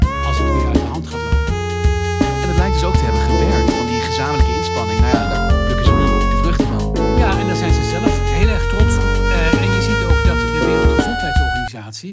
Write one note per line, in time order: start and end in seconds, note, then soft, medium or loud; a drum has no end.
0.02 0.71 C#2 medium
0.02 0.51 C#5 medium
0.02 kick loud
0.02 closed hi-hat medium
0.23 closed hi-hat medium
0.36 0.82 G#3 medium
0.36 0.83 C#4 medium
0.36 0.83 D#4 medium
0.36 0.84 F4 medium
0.36 0.84 C#5 medium
0.36 closed hi-hat medium
0.51 0.72 C5 medium
0.60 closed hi-hat soft
0.74 1.44 D#2 medium
0.74 snare loud
0.74 closed hi-hat medium
0.94 closed hi-hat medium
1.11 1.52 A#4 medium
1.11 closed hi-hat medium
1.32 kick medium
1.32 closed hi-hat soft
1.47 2.18 F2 medium
1.47 2.61 G#4 medium
1.47 closed hi-hat medium
1.70 closed hi-hat soft
1.84 kick medium
1.84 closed hi-hat medium
2.04 closed hi-hat soft
2.21 2.91 C2 medium
2.21 snare loud
2.21 closed hi-hat medium
2.42 closed hi-hat medium
2.58 5.15 A4 medium
2.58 kick medium
2.58 closed hi-hat medium
2.78 closed hi-hat soft
2.94 3.64 C#2 medium
2.94 kick loud
2.94 closed hi-hat medium
3.15 closed hi-hat medium
3.29 3.75 A3 medium
3.29 3.76 C#4 medium
3.29 3.76 E4 medium
3.29 3.77 F4 medium
3.29 3.77 B4 medium
3.29 closed hi-hat medium
3.52 closed hi-hat soft
3.68 4.37 E2 medium
3.68 snare loud
3.68 closed hi-hat medium
3.87 closed hi-hat soft
4.04 closed hi-hat medium
4.26 closed hi-hat soft
4.39 5.16 F2 medium
4.39 kick medium
4.39 closed hi-hat medium
4.62 closed hi-hat soft
4.77 closed hi-hat medium
4.97 kick medium
4.97 closed hi-hat medium
5.13 5.84 F1 medium
5.13 5.52 F5 loud
5.13 snare loud
5.13 closed hi-hat medium
5.35 closed hi-hat medium
5.50 5.86 D5 loud
5.50 kick medium
5.50 closed hi-hat medium
5.69 closed hi-hat soft
5.84 6.56 F#1 loud
5.84 6.13 A3 medium
5.84 6.13 C#4 medium
5.84 6.14 E4 medium
5.84 6.14 F#4 medium
5.84 6.15 G#4 medium
5.84 6.56 C#5 loud
5.84 kick loud
5.84 closed hi-hat medium
6.07 closed hi-hat medium
6.21 closed hi-hat medium
6.43 closed hi-hat soft
6.59 7.30 G#1 medium
6.59 snare loud
6.59 closed hi-hat medium
6.79 closed hi-hat medium
6.94 7.99 A3 medium
6.94 8.00 C#4 medium
6.94 8.00 E4 medium
6.94 8.00 F#4 medium
6.94 7.31 A4 medium
6.94 8.01 B4 medium
6.94 closed hi-hat medium
7.17 kick medium
7.17 closed hi-hat soft
7.30 8.03 A1 medium
7.30 7.36 G4 medium
7.30 closed hi-hat medium
7.35 8.45 G#4 medium
7.55 closed hi-hat medium
7.69 kick medium
7.69 closed hi-hat medium
7.89 closed hi-hat medium
8.06 8.76 F1 medium
8.06 snare loud
8.06 closed hi-hat medium
8.27 closed hi-hat medium
8.42 11.03 A#4 loud
8.42 kick medium
8.42 closed hi-hat medium
8.63 closed hi-hat soft
8.79 9.49 F#1 loud
8.79 kick loud
8.79 closed hi-hat medium
9.01 closed hi-hat medium
9.15 closed hi-hat medium
9.37 closed hi-hat soft
9.53 10.22 G#1 medium
9.53 snare loud
9.53 closed hi-hat medium
9.73 closed hi-hat medium
9.89 closed hi-hat medium
10.10 kick medium
10.10 closed hi-hat soft
10.25 11.00 A#1 medium
10.25 kick medium
10.25 closed hi-hat medium
10.48 closed hi-hat soft
10.61 10.89 A#3 medium
10.61 10.90 C#4 medium
10.61 10.90 E4 medium
10.61 10.91 F#4 medium
10.61 10.91 G#4 medium
10.61 closed hi-hat medium
10.82 kick medium
10.82 closed hi-hat soft
10.99 11.68 E1 medium
10.99 11.68 F#5 loud
10.99 snare loud
10.99 closed hi-hat medium
11.20 closed hi-hat medium
11.36 kick medium
11.36 closed hi-hat medium
11.55 closed hi-hat medium